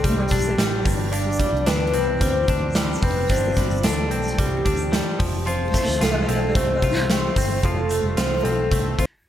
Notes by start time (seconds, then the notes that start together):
Already playing: C3 C4 D4
0.04 C2 G3 G4, kick, closed hi-hat
0.31 B1 D4, kick, closed hi-hat
0.58 A1 G3, snare, closed hi-hat
0.85 G1 G2, kick, open hi-hat
1.11 G2 D4 D5, closed hi-hat
1.39 G3, kick, closed hi-hat
1.53 C2
1.66 D2 D4 B4, snare, closed hi-hat
1.94 C2 C4, closed hi-hat
2.20 D2 G3 C5, kick, closed hi-hat
2.48 D2 D4, kick, closed hi-hat
2.62 C5
2.75 G3, snare, closed hi-hat
3.02 F1 C4 B4, kick, open hi-hat
3.29 G1 G2 D4 C5, kick, closed hi-hat
3.57 G3, kick, snare, closed hi-hat
3.70 G1
3.83 D2 D4 A4, snare, closed hi-hat
4.11 B1 C4, closed hi-hat
4.38 C2 G3 G4, kick, closed hi-hat
4.65 D2 D4, kick, closed hi-hat
4.92 G3, snare, closed hi-hat
5.19 F1 F3, kick, open hi-hat
5.46 F3 F4 C5, closed hi-hat
5.74 A3, kick, snare, closed hi-hat
5.88 D2
6.01 C2 F4 A4, snare, closed hi-hat
6.28 B1 C4, closed hi-hat
6.55 C2 A3 C5, kick, closed hi-hat
6.82 C2 F4, kick, closed hi-hat
6.96 C5
7.10 A3, snare, closed hi-hat
7.36 G1 C4, kick, open hi-hat
7.63 F1 F3 F4 A4, kick, closed hi-hat
7.91 A3, closed hi-hat
8.04 F1
8.17 C2 F4 C5, snare, closed hi-hat
8.43 B1 C4 A4, closed hi-hat
8.71 C2 A3 A4, kick, closed hi-hat
8.99 D2 F4 C5, kick, closed hi-hat